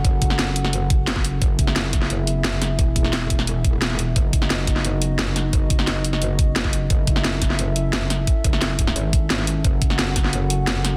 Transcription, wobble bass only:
X:1
M:4/4
L:1/8
Q:1/4=175
K:F#dor
V:1 name="Wobble bass" clef=bass
F,,,8 | F,,,8 | E,,,8 | F,,,8 |
F,,,8 | F,,,8 | z F,,,3 G,,,4 | F,,,8 |]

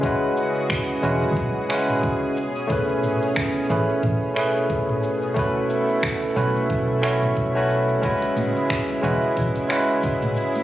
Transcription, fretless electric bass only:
X:1
M:4/4
L:1/8
Q:"Swing 16ths" 1/4=90
K:E
V:1 name="Fretless electric bass" clef=bass
z3 E,,, B,,, z3 | z3 A,,, A,,, z3 | z3 B,,, B,,,4 | z3 E,,, E,,, z3 |]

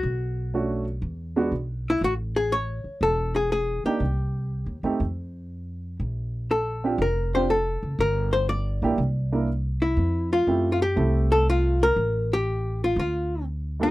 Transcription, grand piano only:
X:1
M:4/4
L:1/8
Q:"Swing" 1/4=121
K:F
V:1 name="Grand piano"
z2 [A,^CD^F] z2 [^G,=B,DF] z2 | z6 z [B,D_EG] | z3 [A,C_EG] z4 | z3 [CDFG] z [CDFG] z2 |
z3 [B,DEG] z [B,DEB] z2 | z2 [A,CEG] z [A,CEA]3 z | z6 z [G,,B,DFA] |]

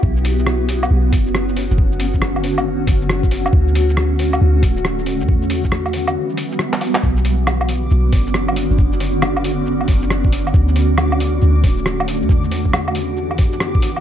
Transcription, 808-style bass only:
X:1
M:4/4
L:1/16
Q:"Swing 16ths" 1/4=137
K:Bm
V:1 name="808-style bass" clef=bass
B,,,8 B,,,2 F,,,4- F,,, F,,,- | F,,,8- F,,,2 F,,,6 | D,,8 D,,2 D,,,4- D,,, E,,- | E,,8 z8 |
B,,,8 B,,,2 F,,,4- F,,, F,,,- | F,,,8- F,,,2 F,,,6 | D,,8 D,,2 D,,,4- D,,, E,,- | E,,8- E,,2 F,,4- F,, z |]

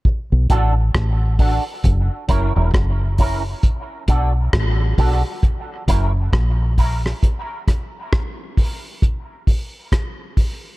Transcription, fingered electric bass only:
X:1
M:4/4
L:1/16
Q:"Swing 16ths" 1/4=67
K:Bm
V:1 name="Fingered electric bass" clef=bass
z B,,, A,,,2 A,,,3 z F,,, z F,,, E,,, F,,,4 | z2 B,,,2 A,,,2 B,,, z3 F,,,2 ^A,,,4 | z16 |]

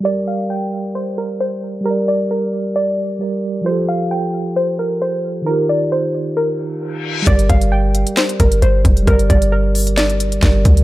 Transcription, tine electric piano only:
X:1
M:4/4
L:1/8
Q:1/4=133
K:Gm
V:1 name="Tine electric piano"
[G,GBd]8 | [G,GBd]6 [G,GBd]2 | [F,FGA]8 | [E,EFG]8 |
[G,GBd]8 | [G,GBd]6 [G,GBd]2 |]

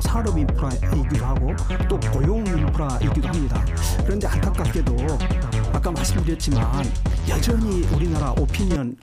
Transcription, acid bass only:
X:1
M:4/4
L:1/16
Q:1/4=137
K:F#m
V:1 name="Acid bass" clef=bass
F,, E,,2 F,, B,, E,, F,, F,, F, E,, A,, z2 E,, F,, F, | F, A,, A,, E,, F,, z F, F,, F, z2 A,, F,, F, F,, z | F,, E,,2 F,, B,, E,, F,, F,, F, E,, A,, z2 E,, F,, F, | F, A,, A,, E,, F,, z F, F,, F, z2 A,, F,, F, F,, z |
F,, E,,2 F,, B,, E,, F,, F,, F, E,, A,, z2 E,, F,, F, |]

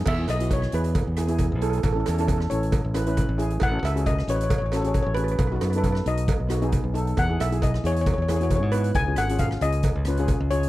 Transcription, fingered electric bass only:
X:1
M:4/4
L:1/16
Q:1/4=135
K:E
V:1 name="Fingered electric bass" clef=bass
E,,2 B,,,4 E,,3 E,,4 B,,,3 | A,,,2 E,,4 A,,,3 A,,,4 A,,,3 | A,,,2 C,,4 A,,,3 A,,,4 A,,,3 | B,,,2 F,,4 B,,,3 B,,,4 B,,,3 |
E,,2 B,,,4 E,,3 E,,4 G,,3 | C,,2 G,,,4 C,,3 C,,4 C,,3 |]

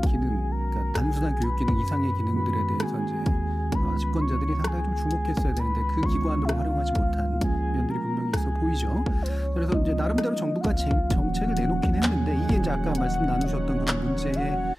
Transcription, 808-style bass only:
X:1
M:4/4
L:1/16
Q:"Swing 16ths" 1/4=65
K:Ebm
V:1 name="808-style bass" clef=bass
=B,,,4 B,,,3 ^F,,4- F,, z2 E,,2 | D,,6- D,, D,,3 D,,4 D,,2 | D,,2 z2 D,,3 D,,3 D,,2 z2 D,,2 | E,,,3 E,,3 E,,,8- E,,,2 |]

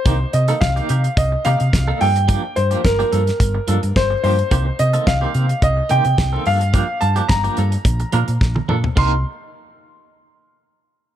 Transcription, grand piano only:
X:1
M:4/4
L:1/8
Q:1/4=108
K:Cdor
V:1 name="Grand piano"
c e f2 e f2 g- | g c B4 c c- | c e f2 e g2 f- | f a b4- b z |
c' z6 z |]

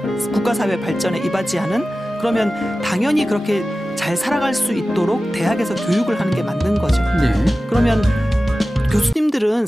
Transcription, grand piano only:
X:1
M:4/4
L:1/16
Q:"Swing 16ths" 1/4=105
K:Bbdor
V:1 name="Grand piano"
[A,CDFB]2 [A,CDFB]2 z2 [A,CDFB]4- [A,CDFB] z4 z | [A,DEFB]2 [A,DEFB]2 z2 [A,DEFG]4- [A,DEFG] z3 [A,CEFc]2- | [A,CEFc]2 [A,CEFc]2 z2 [A,CEFc]4- [A,CEFc] z4 z | [A,CDFB]2 [A,CDFB]2 z2 [A,B,DFB]4- [A,B,DFB] z4 z |]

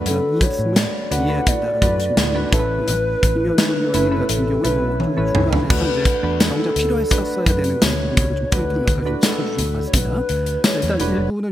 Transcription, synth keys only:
X:1
M:4/4
L:1/16
Q:1/4=85
K:Amix
V:1 name="Synth keys"
[A,DFB]4- [A,DFB] z [A,DFB] [A,DFB]3 [A,DFB]3 [A,DFB] [A,CEAB]2- | [A,CEAB]4- [A,CEAB] z [A,CEB] [A,CEB]3 [A,CEB]3 [A,CEB]3 | [K:D] [A,DFB]3 [A,DFB]4 z [A,DFB]6- [A,DFB] z | [A,DFB]3 [A,DFB]6- [A,DFB] z4 [A,DFB]2 |]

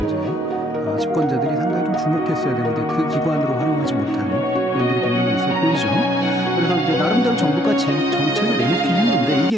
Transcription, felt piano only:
X:1
M:4/4
L:1/8
Q:1/4=126
K:Ebm
V:1 name="Felt piano"
E G g B B g E E | g G G B =d' e e E | ^C ^D ^c ^F F c C C | ^c ^D D ^F ^f =B B ^C |
D F f A A f D D |]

